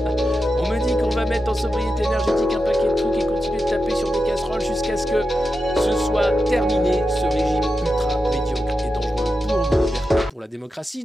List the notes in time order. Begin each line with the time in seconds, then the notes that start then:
Already playing: B1 D#4 F#4 G#4 A4 B4 C#5 D#5 G#5
0.10 shekere
0.18 C#5, shekere
0.34 closed hi-hat, shekere
0.42 B4, closed hi-hat, shekere
0.57 shekere
0.65 shekere
0.79 B4, shekere
0.88 closed hi-hat, shekere
1.04 shekere
1.11 closed hi-hat, shekere
1.27 shekere
1.34 closed hi-hat, shekere
1.49 shekere
1.57 shekere
1.73 B4, closed hi-hat, shekere
1.81 closed hi-hat, shekere
1.96 shekere
2.03 C#5, shekere
2.19 closed hi-hat, shekere
2.28 E1 E4 F#4 G#4 B4 C#5 G#5, closed hi-hat, shekere
2.42 shekere
2.50 shekere
2.64 C#5, shekere
2.73 closed hi-hat, shekere
2.89 shekere
2.97 closed hi-hat, shekere
3.13 shekere
3.20 closed hi-hat, shekere
3.36 F#5, shekere
3.44 shekere
3.59 closed hi-hat, shekere
3.67 closed hi-hat, shekere
3.82 shekere
3.90 C#5, shekere
4.06 closed hi-hat, shekere
4.14 B4, closed hi-hat, shekere
4.29 shekere
4.37 shekere
4.52 shekere
4.60 closed hi-hat, shekere
4.75 shekere
4.83 closed hi-hat, shekere
4.98 shekere
5.07 closed hi-hat, shekere
5.22 shekere
5.30 B4, shekere
5.45 closed hi-hat, shekere
5.53 F#4, closed hi-hat, shekere
5.68 shekere
5.76 A1 D#4 G#4 A4 B4 C#5, shekere
5.92 closed hi-hat, shekere
6.00 closed hi-hat, shekere
6.14 shekere
6.23 shekere
6.39 shekere
6.46 closed hi-hat, shekere
6.62 shekere
6.69 closed hi-hat, shekere
6.85 shekere
6.93 closed hi-hat, shekere
7.08 shekere
7.16 shekere
7.31 closed hi-hat, shekere
7.39 closed hi-hat, shekere
7.55 shekere
7.62 C#5, shekere
7.78 closed hi-hat, shekere
7.86 B4, closed hi-hat, shekere
8.01 shekere
8.10 shekere
8.24 B4, shekere
8.32 closed hi-hat, shekere
8.48 shekere
8.56 closed hi-hat, shekere
8.70 shekere
8.78 closed hi-hat, shekere
8.94 shekere
9.02 shekere
9.17 B4, closed hi-hat, shekere
9.25 closed hi-hat, shekere
9.40 closed hi-hat, shekere
9.48 C#5, shekere
9.63 closed hi-hat, shekere
9.72 F#1 E4 F#4 G#4 A4 C#5 B5, kick, crash, shekere
9.80 B4
9.87 closed hi-hat, shekere
9.93 E5, open hi-hat, shekere
10.10 F#1 E4 F#4 G#4 A4 C#5, kick, closed hi-hat, shekere
10.18 clap, shekere